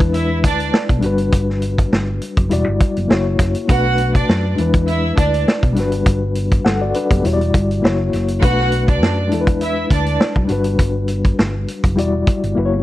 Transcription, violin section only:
0.14 0.37 E4 medium
0.14 0.38 E5 medium
0.44 0.68 D4 medium
0.44 0.68 D5 loud
3.69 4.12 F#4 loud
3.69 4.12 F#5 loud
4.15 4.56 D4 medium
4.15 4.55 D5 medium
4.87 5.11 E4 medium
4.87 5.11 E5 medium
5.17 5.40 D4 medium
5.17 5.41 D5 loud
8.42 8.85 F#4 loud
8.42 8.85 F#5 loud
8.89 9.29 D4 medium
8.89 9.29 D5 medium
9.61 9.85 E4 medium
9.61 9.85 E5 medium
9.91 10.14 D4 medium
9.91 10.14 D5 loud

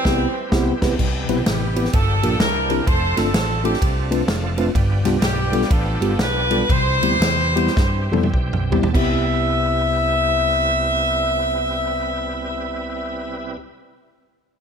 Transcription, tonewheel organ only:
0.00 0.95 E3 medium
0.00 0.96 G3 medium
0.00 0.95 C4 medium
0.00 0.95 G4 medium
0.00 0.95 B4 medium
0.98 1.91 C3 medium
0.98 1.91 E3 medium
0.98 1.91 G3 medium
0.98 1.91 B3 medium
0.98 1.91 G4 medium
1.92 2.40 F3 medium
1.92 2.40 G3 medium
1.92 2.00 A3 soft
1.92 2.39 D4 medium
1.92 2.39 G4 medium
1.99 2.39 A#3 medium
2.40 2.87 E3 medium
2.40 2.87 A#3 medium
2.40 2.85 C4 medium
2.40 2.85 D4 medium
2.40 2.87 G4 medium
2.86 4.71 F3 medium
2.86 4.71 A3 medium
2.86 4.71 C4 medium
2.86 4.71 D4 medium
2.86 4.71 A4 medium
4.27 4.71 F5 medium
4.75 6.66 F3 medium
4.75 6.66 G3 medium
4.75 6.66 B3 medium
4.75 6.66 D4 medium
4.75 6.66 G4 medium
6.69 8.90 E3 medium
6.69 8.91 G3 medium
6.69 8.91 C4 medium
6.69 8.91 G4 medium
8.12 8.14 D5 medium
8.12 8.32 E5 medium
8.33 8.71 G5 medium
8.73 8.93 A5 medium
8.94 13.57 C3 medium
8.94 13.57 G3 medium
8.94 13.57 E4 medium
8.94 13.57 B4 medium

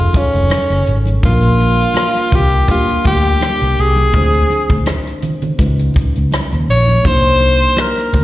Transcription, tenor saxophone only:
0.00 0.18 F4 medium
0.17 0.98 C#4 medium
1.25 2.36 F4 medium
2.35 2.70 G4 medium
2.71 3.04 F4 medium
3.07 3.82 G4 loud
3.80 4.88 G#4 loud
6.70 7.08 C#5 loud
7.07 7.82 C5 loud
7.81 8.23 A#4 medium

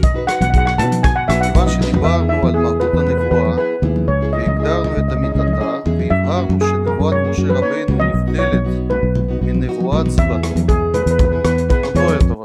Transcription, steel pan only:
0.03 0.15 D#5 medium
0.27 0.34 F#5 medium
0.35 0.41 F#5 medium
0.42 0.49 F#5 medium
0.50 0.57 F#5 medium
0.58 0.64 F#5 medium
0.65 0.72 F#5 medium
0.78 1.04 A5 loud
1.03 1.15 G#5 loud
1.16 1.29 F#5 medium
1.28 1.41 E5 medium
1.41 1.65 F#5 medium
1.66 1.90 D#5 medium
2.04 2.28 E5 medium
2.29 2.41 E5 medium
2.54 2.81 G#4 medium
2.80 2.86 B4 medium
2.88 2.93 B4 medium
2.95 3.00 B4 medium
3.02 3.09 B4 medium
3.10 3.17 B4 medium
3.18 3.26 B4 medium
3.31 3.56 B4 medium
3.58 4.10 B4 medium
4.08 4.19 C#5 medium
4.33 4.40 D#5 medium
4.42 4.47 D#5 medium
4.48 4.55 D#5 medium
4.57 4.62 D#5 soft
4.63 4.70 D#5 medium
4.71 4.77 D#5 medium
4.78 4.85 D#5 medium
4.86 4.93 D#5 medium
4.94 5.00 D#5 soft
5.01 5.07 D#5 soft
5.08 5.15 D#5 medium
5.17 5.23 D#5 soft
5.24 5.31 D#5 medium
5.32 5.38 D#5 soft
5.39 5.46 D#5 medium
5.47 5.52 D#5 medium
5.53 5.60 D#5 medium
5.61 5.67 D#5 medium
5.68 5.75 D#5 medium
6.10 6.63 E5 medium
6.61 6.87 G#4 loud
6.87 6.98 A#4 medium
7.12 7.48 C#5 medium
7.50 7.62 B4 medium
7.62 8.02 C#5 medium
8.00 8.40 D#5 medium
8.39 8.91 C#5 medium
8.90 9.88 B4 medium
10.19 10.70 E5 medium
10.68 10.94 G#4 medium
10.94 11.01 B4 medium
11.02 11.09 B4 medium
11.11 11.17 B4 medium
11.19 11.24 B4 medium
11.25 11.31 B4 medium
11.32 11.39 B4 medium
11.45 11.56 B4 medium
11.70 11.96 B4 medium
11.96 12.35 C#5 medium

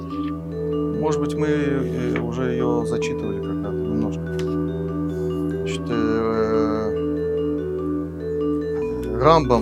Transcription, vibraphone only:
0.10 0.33 D4 medium
0.52 0.63 A4 medium
0.73 0.84 D4 medium
0.94 1.05 A4 medium
1.14 1.26 D4 medium
1.36 1.47 A4 medium
1.57 1.68 D4 medium
1.77 1.88 F#4 medium
1.98 2.20 D4 medium
2.39 2.50 A4 medium
2.60 2.71 D4 medium
2.81 2.92 A4 medium
3.02 3.13 B3 medium
3.23 3.34 G4 medium
3.43 3.54 D4 medium
3.64 3.75 F#4 medium
3.85 4.07 D4 medium
4.26 4.38 F#4 medium
4.47 4.58 D4 medium
4.68 4.79 G4 medium
4.88 5.00 D4 medium
5.09 5.21 F#4 medium
5.30 5.41 D4 medium
5.51 5.62 G4 medium
5.72 5.83 C#4 medium
5.92 6.15 D4 medium
6.34 6.45 A4 medium
6.54 6.66 D4 medium
6.75 6.87 A4 medium
6.96 7.07 D4 medium
7.17 7.28 A4 medium
7.37 7.49 D4 medium
7.58 7.69 F#4 medium
7.79 8.01 D4 medium
8.20 8.32 A4 medium
8.41 8.52 D4 medium
8.61 8.73 A4 medium
8.82 8.93 B3 medium
9.03 9.14 F#4 medium
9.24 9.35 C#4 medium
9.44 9.56 F#4 medium

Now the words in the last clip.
Может быть, мы э, уже ее зачитывали когда-то немножко. Значит, э, Рамбам